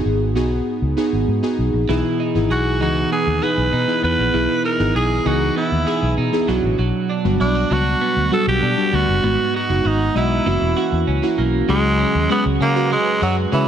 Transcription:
Already playing: G#2 B3 D#4 F#4 G#4
0.05 G#1
0.35 B1 B3 D#4 F#4 G#4
0.82 C#2
0.97 B3 D#4 F#4 G#4
1.13 G#1
1.28 G#2
1.43 B3 D#4 F#4 G#4
1.58 B1
1.74 A#1
1.89 B1 B2 E3 B3 D#4 E4 G#4
2.20 D#4
2.35 G#1 B3 D#4 E4 G#4
2.50 B1 F#4 G#4
2.80 C#2 E3 B3 D#4 F#4 G#4
3.11 B3 G#4
3.27 D#2
3.42 B3 D#4 E4 G#4 B4
3.57 B1
3.73 B2 D#4
3.87 B3 D#4 E4 G#4
4.03 E2 B3 B4
4.19 A#1
4.33 B1 B2 E3 B3 D#4 E4 G#4
4.64 D#4 A#4
4.79 G#1 B3 D#4 E4 G#4
4.95 B1 G#4
5.25 C#2 E3 B3 D#4 F#4 G#4
5.56 B3 E4
5.72 D#2
5.86 B3 D#4 E4 G#4
6.02 B1
6.17 B2 D#4
6.32 B3 D#4 E4 G#4
6.48 B1 B2 F#3 B3 D4 F#4
6.63 A1
6.79 B1 F#3
7.09 D4
7.24 G1 G3 B3 D4 F#4
7.40 B1 D4 E4
7.55 F#4
7.70 C#2 F#3 B3 D4 F#4
8.01 B3
8.16 D2
8.31 G3 B3 D4 F#4 A4
8.47 B1 G4
8.62 B2 D4
8.77 G3 B3 D4 F#4
8.93 D2 B3 F#4
9.08 F#1
9.23 G#1 G#2 G#3 B3 D#4 F#4
9.54 D#4 F#4
9.69 F#1 G#3 B3 D#4 F#4
9.85 G#1 D#4 F#4
10.15 B1 G#3 B3 D#4 E4 F#4 D#5
10.46 F#1 E3 A#3 C#4 E4 F#4
10.61 E1
10.76 A#3 C#4 E4 F#4
10.92 E2
11.07 C#2 C#4
11.22 A#3 C#4 E4 F#4
11.38 B1 A#3
11.68 C#2 C#3 F#3 G#3 C#4 F#4 G#4
11.99 C#4
12.15 D#2
12.29 G#3 B3 C#4 F#4 G#4
12.45 C#2
12.60 C#3 A#3 C#4
12.75 G#3 C#4 F#4 B4
12.91 G#3
13.21 F#2 F#3 G#3 C#4 F#4 G#4
13.52 C#3 E3 G#3 C#4 F#4 G#4

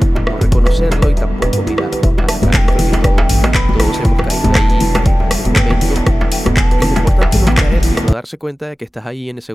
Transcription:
Already playing: D3 G3 B3
0.01 E4, kick, closed hi-hat
0.15 D1, djembe slap, djembe tone
0.27 E5, cross-stick
0.41 E1 B3, kick, closed hi-hat, mid tom, djembe tone, djembe bass
0.52 kick, closed hi-hat
0.66 B4, cross-stick, closed hi-hat, djembe tone
0.77 E1 E4
0.91 closed hi-hat, djembe slap, djembe tone
1.02 D5, kick, cross-stick, closed hi-hat, djembe bass
1.17 E1 E5, closed hi-hat, djembe tone
1.42 E1 B4, cross-stick, closed hi-hat, djembe tone
1.53 B4, closed hi-hat, mid tom
1.67 E4, closed hi-hat, djembe tone
1.78 G4, cross-stick
1.92 B4, closed hi-hat, djembe tone
2.03 E1 F#3 E4 E5, kick, closed hi-hat
2.18 muted conga, djembe slap, djembe tone
2.28 E5 A5, cross-stick, open hi-hat
2.42 E1 B3, closed hi-hat, mid tom, high conga, djembe tone, djembe bass
2.53 A5, kick, clap, closed hi-hat, muted conga
2.57 G5
2.68 B4, cross-stick, closed hi-hat, djembe tone
2.79 E1 E4, open hi-hat, low conga
2.92 closed hi-hat, djembe slap, muted conga, djembe tone, high conga
3.04 D5 G5, kick, cross-stick, closed hi-hat
3.18 E5, djembe slap, djembe tone
3.29 A1, mid tom, open hi-hat, muted conga, high conga
3.43 B3, cross-stick, closed hi-hat, djembe slap, high conga, djembe tone
3.54 B4 B5, kick, clap, closed hi-hat
3.69 muted conga, high conga, djembe tone
3.80 E4 A5 B5, cross-stick, open hi-hat
3.94 B3, closed hi-hat, djembe tone
4.05 E4 G5, kick, closed hi-hat
4.19 D1, cross-stick, djembe slap, muted conga, djembe tone
4.30 E5 A5, open hi-hat
4.44 E1 B3, closed hi-hat, mid tom, high conga, djembe tone, djembe bass
4.55 kick, cross-stick, clap, closed hi-hat, muted conga
4.69 B4, closed hi-hat, djembe tone
4.80 E1 E4, open hi-hat, high conga, low conga
4.94 cross-stick, closed hi-hat, muted conga, djembe slap, djembe tone, high conga
5.06 D5 G5, kick, closed hi-hat, djembe bass
5.20 E1 E5, djembe tone
5.31 G5, cross-stick, open hi-hat, muted conga
5.35 E5
5.45 E1 B3, closed hi-hat, djembe tone
5.56 B4 G5, kick, clap, closed hi-hat, mid tom
5.70 E1, cross-stick, muted conga, djembe tone, low conga
5.81 E4, open hi-hat, low conga
5.96 B3, closed hi-hat, djembe tone
6.06 E1 E4 G5, kick, cross-stick, closed hi-hat
6.11 E5
6.21 djembe slap, muted conga, djembe tone
6.32 E5 G5, open hi-hat
6.46 E1 B3, cross-stick, closed hi-hat, mid tom, high conga, djembe tone, djembe bass
6.57 A5, kick, clap, closed hi-hat, muted conga
6.71 B4, closed hi-hat, djembe tone
6.82 E1 E4, cross-stick, open hi-hat, low conga
6.96 closed hi-hat, djembe slap, muted conga, djembe tone, high conga
7.07 D5 G5, kick, closed hi-hat
7.21 E5, cross-stick, djembe slap, djembe tone
7.32 A1, mid tom, open hi-hat, muted conga, high conga
7.47 B3, closed hi-hat, djembe slap, djembe tone, high conga
7.58 B4, kick, cross-stick, clap, closed hi-hat
7.72 muted conga, djembe tone, high conga
7.83 E4, open hi-hat
7.97 B3, cross-stick, closed hi-hat, djembe tone
8.08 E4 E5, kick, closed hi-hat

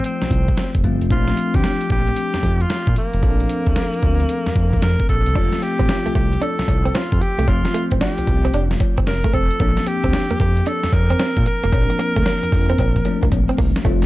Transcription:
Already playing: F3 A3 C4 F4
0.04 C4, closed hi-hat
0.22 C2, snare, closed hi-hat
0.31 C2, kick, closed hi-hat
0.48 kick, closed hi-hat
0.57 snare, closed hi-hat
0.75 F1, kick, closed hi-hat
0.84 G1 F3 A3 C4 F4, kick, closed hi-hat
1.01 F1, closed hi-hat
1.10 A#1 F3 A3 C4 D4 F4, kick, closed hi-hat
1.28 snare, closed hi-hat
1.37 closed hi-hat
1.54 D2 G4, kick, closed hi-hat
1.64 snare, closed hi-hat
1.81 closed hi-hat
1.90 A#1 G4, kick, closed hi-hat
2.07 closed hi-hat
2.16 closed hi-hat
2.34 F2, snare, closed hi-hat
2.43 F2, kick, closed hi-hat
2.60 F4, closed hi-hat
2.70 snare, closed hi-hat
2.87 A#2, kick, closed hi-hat
2.96 A#3, closed hi-hat
3.13 F1, closed hi-hat
3.22 A#1 F3 C4 D4 A4, kick, closed hi-hat
3.40 closed hi-hat
3.49 closed hi-hat
3.66 D2, kick, closed hi-hat
3.76 snare, closed hi-hat
3.93 closed hi-hat
4.03 D2, kick, closed hi-hat
4.20 closed hi-hat
4.29 closed hi-hat
4.46 F2, snare, closed hi-hat
4.56 F2, kick, closed hi-hat
4.73 kick, closed hi-hat
4.82 F2 A#4, snare, closed hi-hat
5.00 kick, closed hi-hat
5.09 A#1 A4, kick, closed hi-hat
5.26 C2, closed hi-hat
5.34 F1 F3 G#3 C4 D4 F4, kick, closed hi-hat, crash, cowbell
5.42 A3
5.52 snare, closed hi-hat
5.62 G4, muted clean electric guitar stroke, closed hi-hat
5.79 A1 C4, kick, closed hi-hat
5.89 muted clean electric guitar stroke, snare, closed hi-hat, cowbell
6.06 C2 A3, closed hi-hat
6.15 C2 A3 G4, kick, closed hi-hat
6.33 closed hi-hat
6.42 D4 A4, closed hi-hat, cowbell
6.59 C2, muted clean electric guitar stroke, snare, closed hi-hat
6.68 C2, kick, closed hi-hat, cowbell
6.85 C4, closed hi-hat
6.95 C4 F4, snare, closed hi-hat, cowbell
7.12 F2, kick, closed hi-hat
7.21 G4, muted clean electric guitar stroke, closed hi-hat
7.38 C2 A3, closed hi-hat
7.47 F1 F3 A3 C4 F4, kick, closed hi-hat, cowbell
7.65 muted clean electric guitar stroke, snare, closed hi-hat
7.74 A3, closed hi-hat
7.91 A1 C4, kick, closed hi-hat
8.01 D4 G4, snare, closed hi-hat, cowbell
8.18 C2, muted clean electric guitar stroke, closed hi-hat
8.27 C2, kick, closed hi-hat
8.45 C4, closed hi-hat
8.54 F1 D4, closed hi-hat, cowbell
8.71 snare, closed hi-hat
8.80 muted clean electric guitar stroke, kick, closed hi-hat, cowbell
8.98 G1 C4, kick, closed hi-hat
9.07 F1 A#4, muted clean electric guitar stroke, snare, closed hi-hat, cowbell
9.24 A3, kick, closed hi-hat
9.33 F1 C4 A4, kick, closed hi-hat
9.51 closed hi-hat
9.59 A#1 F3 A#3 C4 D4, kick, closed hi-hat, cowbell
9.77 snare, closed hi-hat
9.86 G4, muted clean electric guitar stroke, closed hi-hat
10.04 D2 C4, kick, closed hi-hat
10.13 muted clean electric guitar stroke, snare, closed hi-hat, cowbell
10.30 F2 A#3, closed hi-hat
10.40 F2 A#3 G4, kick, closed hi-hat
10.57 closed hi-hat
10.66 D4 A4, closed hi-hat, cowbell
10.83 F2, muted clean electric guitar stroke, snare, closed hi-hat
10.93 F2 A#4, kick, closed hi-hat, cowbell
11.10 C4, closed hi-hat
11.19 C4, snare, closed hi-hat, cowbell
11.37 A#2, kick, closed hi-hat
11.46 A#4, muted clean electric guitar stroke, closed hi-hat
11.63 F1 A#3, closed hi-hat
11.72 A#1 F3 A#3 C4 D4, kick, closed hi-hat, cowbell
11.90 muted clean electric guitar stroke, closed hi-hat
11.99 A#3, closed hi-hat
12.16 D2 A3, kick, closed hi-hat
12.26 A#3, snare, closed hi-hat, cowbell
12.43 F2, muted clean electric guitar stroke, closed hi-hat
12.52 F2, kick, open hi-hat
12.70 C4, closed hi-hat
12.78 A#1 C4, kick, closed hi-hat, cowbell
12.96 kick, closed hi-hat
13.05 F3 A3 C4 D4, muted clean electric guitar stroke, closed hi-hat, cowbell
13.23 C2 A#3, kick, closed hi-hat
13.32 A#1, muted clean electric guitar stroke, kick, closed hi-hat, cowbell
13.49 C4, closed hi-hat
13.58 C2 A#3, kick, open hi-hat
13.76 snare, closed hi-hat
13.84 F1 F3 G3 A3 C4 F4, kick, closed hi-hat, cowbell
13.91 A3
14.02 snare, closed hi-hat

